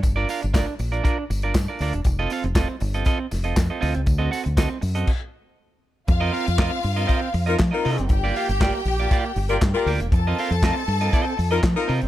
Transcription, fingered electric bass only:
X:1
M:4/4
L:1/16
Q:1/4=119
K:Fmix
V:1 name="Fingered electric bass" clef=bass
G,,,2 z G,,,2 z B,,,2 z2 G,,,2 G,, z D,, =E,,, | F,,,2 z F,,,2 z G,,,2 z2 F,,,2 F,, z D,, ^C,, | D,,2 z D,,2 z ^F,,2 z8 | F,,2 z F,,2 z G,,2 z2 F,,2 F, z C, ^F,,, |
G,,,2 z G,,,2 z B,,,2 z2 G,,,2 G,, z D,, =E,,, | F,,2 z F,,2 z G,,2 z2 F,,2 F, z C, ^F,,, |]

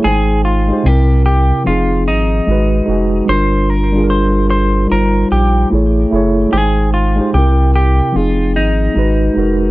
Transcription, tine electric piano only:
X:1
M:4/4
L:1/16
Q:"Swing 16ths" 1/4=74
K:Ablyd
V:1 name="Tine electric piano"
[A,Ecg]2 z [A,EGc] [C,C=EB]3 z [F,C_EA]3 z [A,E_G_c]2 [A,EGA] z | [G,DFB]2 z [G,DFAB]4- [G,DFAB] [G,EFc]3 z [=A,=E^G^c]2 [A,EGc] z | [A,Ecg]2 z [A,EGc] [C,C=EB]3 z [F,C_EA]3 z [A,E_G_c]2 [A,EGB] z |]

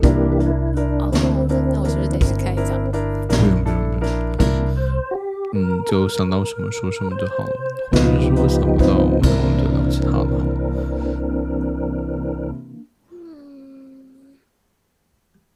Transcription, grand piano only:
X:1
M:12/8
L:1/8
Q:3/8=50
K:Cmix
V:1 name="Grand piano"
[DEB] [DEB] [DEB] [DEB] [DEB] [DEB] [DEB] [DEB] [DEB] [DEB] [DEA] [DEB] | [DEB] z8 [_EF_c] [EFc] [EFc] | [DEB]12 |]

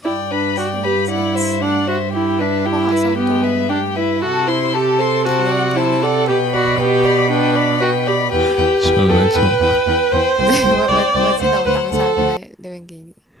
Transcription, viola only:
X:1
M:4/4
L:1/8
Q:1/4=116
K:G
V:1 name="Viola"
E D F G E2 D F | E D E2 B,2 D E | F E G A F2 E A | G F G2 D2 F G |
G3 A B3 c- | c2 d2 c B A2 |]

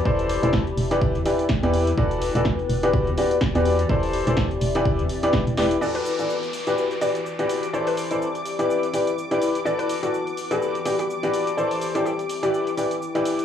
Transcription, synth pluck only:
X:1
M:4/4
L:1/16
Q:"Swing 16ths" 1/4=125
K:Em
V:1 name="Synth pluck"
z16 | z16 | z16 | d B z8 d4 z2 |
d B4- B z8 z2 | d B z F z3 A z2 G G z4 | z3 G G z2 G3 z6 |]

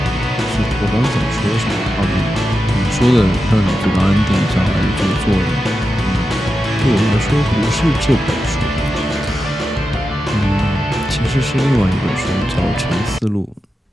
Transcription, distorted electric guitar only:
X:1
M:4/4
L:1/8
Q:1/4=182
K:D
V:1 name="Distorted electric guitar" clef=bass
[B,,F,B,] [B,,F,B,] [B,,F,B,] [B,,F,B,] [B,,F,B,] [B,,F,B,] [B,,F,B,] [A,,E,A,] | [A,,E,A,] [A,,E,A,] [A,,E,A,] [A,,E,A,] [A,,E,A,] [A,,E,A,] [A,,E,A,] [A,,E,A,] | [G,,D,G,] [G,,D,G,] [G,,D,G,] [G,,D,G,] [G,,D,G,] [G,,D,G,] [G,,D,G,] [G,,D,G,] | [D,A,D] [D,A,D] [D,A,D] [D,A,D] [D,A,D] [D,A,D] [D,A,D] [D,A,D] |
[B,,F,B,] [B,,F,B,] [B,,F,B,] [B,,F,B,] [B,,F,B,] [B,,F,B,] [B,,F,B,] [A,,E,A,] | [A,,E,A,] [A,,E,A,] [A,,E,A,] [A,,E,A,] [A,,E,A,] [A,,E,A,] [A,,E,A,] [A,,E,A,] | [G,,D,G,] [G,,D,G,] [G,,D,G,] [G,,D,G,] [D,A,D] [D,A,D] [D,A,D] [D,A,D] | [K:Emix] [D,A,D] [D,A,D] [D,A,D] [D,A,D] [D,A,D] [D,A,D] [D,A,D] [D,A,D] |
[D,A,D] [D,A,D] [D,A,D] [D,A,D] [D,A,D] [D,A,D] [D,A,D] [E,,B,,E,] | [E,,B,,E,] [E,,B,,E,] [E,,B,,E,] [E,,B,,E,] [E,,B,,E,] [E,,B,,E,] [E,,B,,E,] [E,,B,,E,] |]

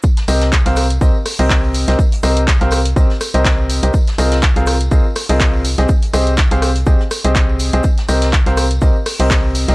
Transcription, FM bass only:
X:1
M:4/4
L:1/16
Q:"Swing 16ths" 1/4=123
K:Cm
V:1 name="FM bass" clef=bass
z2 C,,3 C,,3 C,, z2 C,,4 C,, | z2 C,,3 C,,3 C,, z2 C,,4 C,, | z2 C,,3 C,,3 C,, z2 C,,4 C,, | z2 C,,3 C,,3 C,, z2 C,,4 C,, |
z2 C,,3 C,,3 C,, z2 C,,4 C,, |]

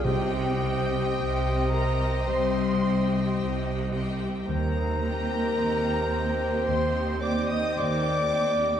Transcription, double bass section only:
X:1
M:4/4
L:1/8
Q:1/4=55
K:Cm
V:1 name="Double bass section" clef=bass
C,,2 C,,2 C,,2 C,,2 | E,,2 E,,2 E,,2 E,,2 |]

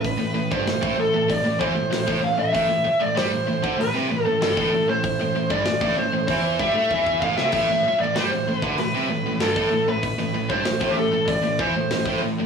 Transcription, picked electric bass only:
X:1
M:4/4
L:1/16
Q:1/4=96
K:Am
V:1 name="Picked electric bass" clef=bass
A,,, A,,, A,,, G,,, A,,, A,,, A,,, A,,, A,,, A,,, E,, A,,, A,,, A,,, A,,, A,,, | A,,, A,,, z A,,, G,, A,,, A,,, D,, A,,, C,, A,,, A,,, G,,, A,,, A,,, A,,,- | A,,, A,,, A,,, G,,, A,,, A,,, A,,, A,,, E,,2 G,, A,, E,,2 A,,, C,, | A,,, A,,, z A,,, G,, A,,, A,,, D,, A,,, C,, A,,, A,,, G,,, A,,, A,,, A,,,- |
A,,, A,,, A,,, G,,, A,,, A,,, A,,, A,,, A,,, A,,, E,, A,,, A,,, A,,, A,,, A,,, |]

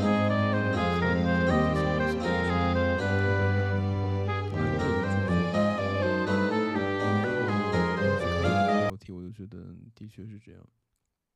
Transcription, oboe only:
X:1
M:6/8
L:1/8
Q:3/8=82
K:Cm
V:1 name="Oboe"
A d c A B c | e d c B A c | =B3 z2 A | G B c d e d |
c =B =A G2 B | A B c d f e |]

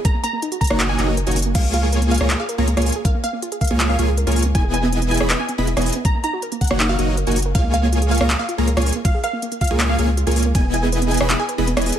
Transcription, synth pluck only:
X:1
M:4/4
L:1/16
Q:1/4=160
K:Db
V:1 name="Synth pluck"
b z b3 z b2 z a2 z4 z | f z f3 z f2 z f2 z4 z | f z f3 z f2 z f2 z4 z | ^g z g3 z g2 z g2 z4 z |
b z b3 z g2 z f2 z4 z | f z f3 z f2 z f2 z4 z | f z f3 z f2 z f2 z4 z | ^g z g3 z g2 z g2 z4 z |]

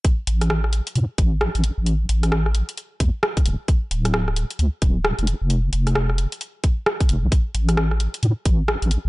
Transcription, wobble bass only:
X:1
M:4/4
L:1/16
Q:"Swing 16ths" 1/4=132
K:Flyd
V:1 name="Wobble bass" clef=bass
z2 A,,,4- A,,, z A,, z A,,,3 A,,, z A,,,- | A,,,2 A,,,4- A,,, z3 E,, z2 D,, D,,, z | z2 D,,,4- D,,, z D,, z D,,,3 F,,, z F,,,- | F,,,2 F,,,4- F,,, z6 z F,,, C,, |
z2 A,,,4- A,,, z A,, z A,,,3 A,,, z A,,, |]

